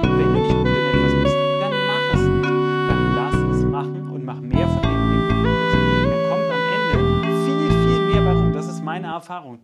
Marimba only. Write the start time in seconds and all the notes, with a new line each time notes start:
0.03 D3 B3 C#4 F#4
0.50 D3 B3 C#4 F#4
0.93 D3 B3 C#4 F#4
2.13 D3 B3 C#4 F#4
2.43 D3 B3 C#4 F#4
2.90 D3 B3 C#4 F#4
3.33 D3 B3 C#4 F#4
4.83 E3 A3 C#4 G4
5.29 E3 A3 C#4 G4
5.73 E3 A3 C#4 G4
6.93 E3 A3 C#4 G4
7.23 E3 A3 C#4 G4
7.70 E3 A3 C#4 G4
8.13 E3 A3 C#4 G4